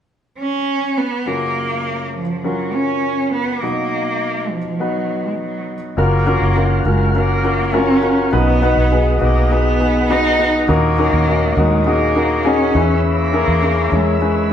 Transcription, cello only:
0.38 0.99 C#4 medium
0.97 1.28 B3 medium
1.27 2.15 A#3 medium
2.16 2.46 F3 medium
2.45 2.75 F#3 medium
2.73 3.32 C#4 medium
3.33 3.63 B3 medium
3.61 4.52 A#3 medium
4.50 4.81 F3 medium
4.80 5.26 F#3 medium
5.25 5.38 G#3 medium
5.39 5.80 F#3 medium
5.99 6.83 A#3 medium
6.88 7.14 G#3 medium
7.18 7.78 A#3 medium
7.76 8.19 C#4 medium
8.35 9.18 B3 medium
9.22 9.54 A#3 medium
9.52 10.12 B3 medium
10.11 10.54 D#4 medium
10.69 11.60 A#3 medium
11.58 11.88 G#3 medium
11.87 12.47 A#3 medium
12.46 12.90 C#4 medium
13.06 13.95 A#3 medium
13.94 14.22 G#3 medium
14.22 14.52 G#3 medium

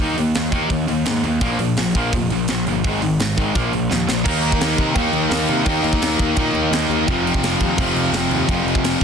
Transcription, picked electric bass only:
0.00 0.14 D#2 medium
0.17 0.32 D#2 medium
0.36 0.50 D#2 medium
0.52 0.67 D#2 medium
0.69 0.85 D#2 medium
0.88 1.03 D#2 medium
1.06 1.21 G#2 medium
1.23 1.39 D#2 medium
1.41 1.56 A#1 loud
1.59 1.74 A#1 medium
1.77 1.92 A#1 medium
1.95 2.10 A#1 medium
2.13 2.28 F1 loud
2.30 2.45 A#1 medium
2.49 2.64 A#1 loud
2.66 2.81 G1 medium
2.84 2.99 G#1 medium
3.02 3.17 G#1 medium
3.20 3.35 G#1 medium
3.38 3.53 G#1 medium
3.55 3.70 A#1 medium
3.73 3.88 A#1 medium
3.92 4.06 D#2 loud
4.08 4.23 A#1 medium
4.26 4.51 D#2 loud
4.61 4.74 D#2 medium
4.79 4.91 C3 medium
4.95 5.08 D#2 medium
5.13 5.26 D#2 medium
5.30 5.43 D#2 loud
5.49 5.62 C3 medium
5.66 5.79 D#2 loud
5.83 5.96 D#2 loud
6.01 6.14 D#2 medium
6.19 6.32 D#2 medium
6.37 6.50 A#2 medium
6.53 6.67 D#2 loud
6.71 6.84 D#2 loud
6.89 7.02 D#2 medium
7.08 7.33 F1 medium
7.41 7.55 F1 medium
7.60 7.73 D#2 medium
7.78 7.91 F1 loud
7.95 8.08 F1 medium
8.13 8.26 F1 loud
8.31 8.43 D#2 medium
8.49 8.61 F1 loud
8.65 8.78 F1 medium
8.82 8.95 F1 medium

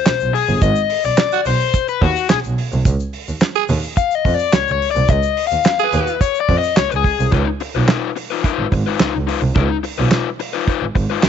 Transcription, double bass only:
0.06 0.11 B1 soft
0.21 0.29 B1 medium
0.49 0.57 G1 medium
0.62 0.70 G#1 loud
1.05 1.09 B1 medium
1.46 1.54 B1 medium
2.02 2.10 D#2 loud
2.31 2.35 B1 soft
2.45 2.53 B1 medium
2.73 2.81 C2 medium
2.86 2.94 C#2 loud
3.29 3.33 D#2 medium
3.69 3.77 D#2 loud
4.25 4.33 F2 medium
4.54 4.58 C#2 soft
4.68 4.76 C#2 medium
4.96 5.04 C2 medium
5.09 5.17 C#2 loud
5.52 5.56 D#2 medium
5.93 6.01 D#2 medium
6.49 6.57 F2 medium
6.77 6.82 C#2 soft
6.91 6.99 C#2 medium
7.19 7.27 C2 medium
7.33 7.41 C#2 loud
7.75 7.83 B1 medium
8.59 8.63 G#1 soft
8.72 8.80 G#1 loud
9.00 9.05 C#2 soft
9.15 9.23 C#2 medium
9.43 9.51 C2 medium
9.56 9.64 C#2 loud
9.99 10.07 B1 loud
10.82 10.87 G#1 soft
10.96 11.04 G#1 medium
11.23 11.28 C#2 soft

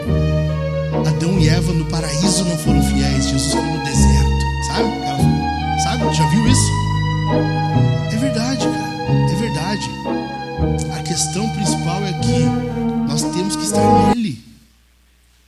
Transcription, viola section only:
0.94 1.26 A#3 soft
0.94 1.26 D#4 soft
2.23 2.56 A#3 soft
2.23 2.56 D#4 soft
3.53 3.86 A#3 medium
3.53 3.86 E4 soft
4.80 5.10 A#3 medium
4.80 5.10 E4 medium
6.04 6.36 A#3 medium
6.04 6.36 D#4 medium
7.32 7.65 B3 medium
7.32 7.65 D#4 medium
8.62 8.96 B3 soft
8.62 8.97 D#4 soft
10.09 10.48 B3 soft
10.09 10.48 E4 soft
11.67 12.06 A#3 soft
11.67 12.07 D#4 soft
12.19 12.68 B3 medium
12.71 13.23 A#3 soft
13.22 13.73 D#4 soft
13.72 14.13 G#3 soft
13.72 14.13 B3 soft

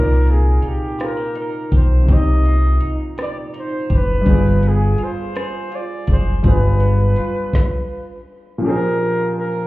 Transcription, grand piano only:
0.00 2.02 A#2 medium
0.00 2.03 C4 medium
0.00 2.05 D#4 medium
0.00 2.06 A#4 medium
0.00 2.11 D5 medium
2.04 4.20 C3 medium
2.04 4.21 C4 medium
2.09 4.23 D#4 soft
2.09 4.24 G4 medium
4.21 6.38 G3 medium
4.21 6.40 D4 medium
4.27 6.41 F4 medium
4.27 6.42 G#4 medium
4.33 6.44 D5 medium
6.43 7.53 G3 medium
6.43 7.53 D4 medium
6.43 7.54 F4 medium
6.47 7.55 G#4 medium
6.47 7.55 B4 medium
8.58 9.67 A#2 medium
8.58 9.67 F3 medium
8.58 8.69 C#4 soft
8.65 9.67 D4 medium
8.65 9.67 G4 medium
8.65 9.67 G#4 medium
8.69 9.67 C5 medium

